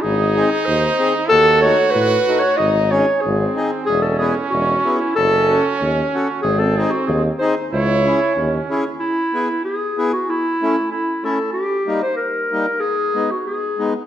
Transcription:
X:1
M:2/4
L:1/16
Q:1/4=94
K:C#m
V:1 name="Clarinet"
G3 G ^B3 z | A2 c2 B3 c | d2 c2 G3 z | G A G2 F3 E |
A3 z c3 z | G A G F G2 ^B2 | c6 z2 | [K:E] E4 G3 F |
E4 E2 A2 | =G3 =c ^A4 | G3 F G3 z |]
V:2 name="Accordion"
z2 [^B,DG]2 z2 [B,DG]2 | z2 [A,DF]2 z2 [A,DF]2 | z2 [CDG]2 z2 [^B,DG]2 | z2 [B,EG]2 z2 [B,EG]2 |
z2 [CFA]2 z2 [CFA]2 | z2 [^B,DG]2 z2 [B,DG]2 | z2 [CEG]2 z2 [CEG]2 | [K:E] z2 [B,EG]2 z2 [B,EG]2 |
z2 [A,CE]2 z2 [A,CE]2 | z2 [=G,^A,D]2 z2 [G,A,D]2 | z2 [G,B,D]2 z2 [G,B,D]2 |]
V:3 name="Trumpet"
D8 | F8 | D2 z2 ^B,4 | C8 |
C8 | ^B,6 z2 | E4 C4 | [K:E] z8 |
z8 | z8 | z8 |]
V:4 name="Tuba" clef=bass
G,,,4 D,,2 z2 | D,,4 A,,2 z2 | G,,,4 G,,,2 z2 | E,,,4 E,,,2 z2 |
F,,,4 D,,2 z2 | G,,,4 D,,2 z2 | C,,4 D,,2 z2 | [K:E] z8 |
z8 | z8 | z8 |]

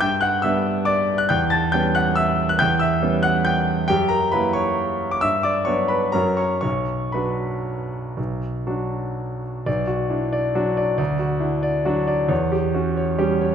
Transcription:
X:1
M:3/4
L:1/16
Q:1/4=136
K:Bm
V:1 name="Grand piano"
[gg']2 [ff']2 [ee']4 [dd']3 f' | [gg']2 [aa']2 [gg']2 [ff']2 [ee']3 f' | [gg']2 [ee']4 [ff']2 [gg']2 z2 | [Gg]2 [^A^a]2 [Bb]2 [cc']4- [cc'] d' |
[ee']2 [dd']2 [cc']2 [Bb]2 [^A^a]2 [cc']2 | [cc']4 [Bb]8- | [Bb]8- [Bb]2 z2 | d2 F2 E2 d2 F2 d2 |
d2 F2 E2 d2 F2 d2 | c2 G2 F2 c2 G2 c2 |]
V:2 name="Grand piano" clef=bass
G,,4 [G,B,D]8 | E,,4 [G,B,C]8 | E,,4 [G,B,C]8 | F,,4 [F,^A,E]8 |
G,,4 [F,B,D]4 [F,,F,CF]4 | B,,,4 [F,DF]8 | B,,,4 [F,DF]8 | B,,,4 D4 [F,D]4 |
D,,4 D4 [F,D]4 | E,,4 C4 [G,C]4 |]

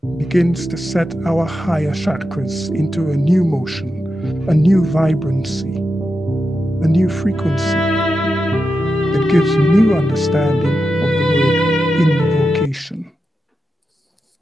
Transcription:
X:1
M:4/4
L:1/16
Q:1/4=57
K:C
V:1 name="Viola"
z16 | z12 E4 | G6 A2 B6 A2 |]
V:2 name="Grand piano" clef=bass
C,, G, E G, G,, G, G,, G, G,, G, E G, G,, G, G,, G, | C,, G, E G, G,, G, G,, G, C,, G,, E G, G,, G, G,, G, | C,, E, D E, G,, E, G,, E, G,, E, D E, G,, E, G,, E, |]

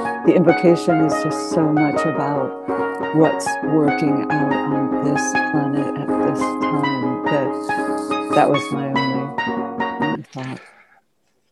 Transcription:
X:1
M:4/4
L:1/16
Q:"Swing 16ths" 1/4=141
K:F#
V:1 name="Steel pan"
g4 f4 e2 d4 z2 | f2 d8 z2 a2 a2 | g4 f4 g2 a4 z2 | g2 g8 z2 ^b2 b2 |
b4 a4 g2 z2 d'2 d'2 | c'4 b4 a2 z2 a2 a2 |]
V:2 name="Steel pan"
z2 [CDG] z [CDG] z [CDG]2 z [CDG] [CDG] z [CDG] z [CDG] [CDG] | z2 [CFA] z [CFA] z [CFA]2 z [CFA] [CFA] z [CFA] z [CFA] [CFc] | z2 [^B,DG] z [B,DG] z [B,DG]2 z [B,DG] [B,DG] z [B,DG] z [B,DG] [B,DG]- | [^B,DG] z [B,DF] z [B,DG] z [B,DG]2 z [B,DG] [B,DG] z [B,DG] z [B,DG] [B,DG] |
z2 [CDG] z [CDG] z [CDG]2 z [CDG] [CDG] z [CDG] z [CDG] [CDG] | z2 [A,CF] z [A,CF] z [A,CF]2 z [A,CF] [A,CF] z [A,CF] z [A,CF] [A,C] |]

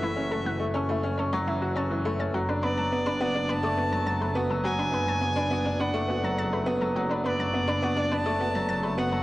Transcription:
X:1
M:4/4
L:1/16
Q:1/4=104
K:Dlyd
V:1 name="Violin"
e4 z12 | z2 d6 a6 z2 | g8 f6 z2 | z2 d6 a6 f2 |]
V:2 name="Synth arpeggio sound"
E z A f z A E z A c E z a z E a | F B B a z B F z B d F a a B F A | F B B a z B F z B d F a a B F A | F B B a z B F z B d F a a B F A |]
V:3 name="Upright piano"
E, C A, E, A, C A, C C F, E, F C E, A, C | F, D B, F, B, D B, D D A, B, F, F, A, B, F, | F, D B, F, B, D B, D D A, B, F, F, A, B, F, | F, D B, F, B, D B, D D A, B, F, F, A, B, F, |]
V:4 name="Double bass section" clef=bass
F,,,16 | F,,,16- | F,,,16- | F,,,16 |]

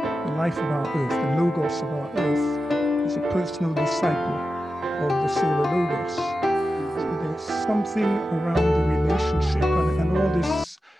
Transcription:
X:1
M:4/4
L:1/8
Q:1/4=113
K:Ddor
V:1 name="Resonator guitar played with a steel bar"
E3 B, C4 | D2 D4 E F- | F3 G G F2 F | G6- G z |
A2 A2 ^F3 E |]
V:2 name="Grand piano"
[CEA]2 [CEA]2 [CEA]2 [CEA]2 | [DF^GA]2 [DFB]2 [DFA]2 [DFA] [CFA]- | [CFA]2 [CFc]2 [CFA]2 [CFA]2 | [B,EG]2 [B,EA]2 [B,EG]2 [B,EA]2 |
[D^FA]2 [DFA]2 [DFB]2 [DFc]2 |]
V:3 name="Grand piano" clef=bass
[A,,,A,,]8 | [D,,D,]6- [D,,D,] [F,,,F,,]- | [F,,,F,,]6- [F,,,F,,] z | [E,,E,]8 |
D,3 z4 z |]
V:4 name="Tonewheel organ"
z8 | z8 | z8 | z8 |
[D,A,^F]8 |]
V:5 name="Fingered electric bass" clef=bass
z8 | z8 | z8 | z8 |
D,,3 D,,4- D,, |]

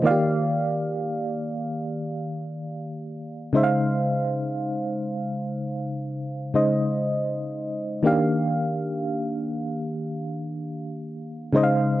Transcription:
X:1
M:4/4
L:1/8
Q:"Swing 16ths" 1/4=60
K:Eb
V:1 name="FM electric piano"
[E,B,FGdf]6- [E,B,FGdf] [_D,A,Ec_f=f]- | [_D,A,Ec_f=f]4- [D,A,Ec_f=f] [D,A,Ece]3 | [E,B,DGf]6- [E,B,DGf] [_D,A,Ecef] |]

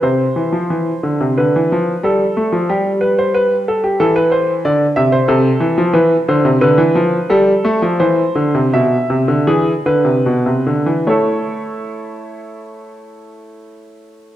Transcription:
X:1
M:4/4
L:1/16
Q:1/4=89
K:Cmix
V:1 name="Grand piano"
c8 =B4 A4 | G2 =B c B2 A G A B c2 d2 e c | [K:Ephr] A4 B2 c2 B4 A4 | c4 e4 ^G2 B6 |
[EA^c]16 |]
V:2 name="Grand piano" clef=bass
C,2 E, F, E,2 D, C, D, E, F,2 G,2 A, F, | G,8 E,4 D,2 C,2 | [K:Ephr] C,2 E, F, E,2 D, C, D, E, F,2 G,2 A, F, | E,2 D, C, B,,2 C, D, E,2 D, C, B,, C, D, E, |
A,16 |]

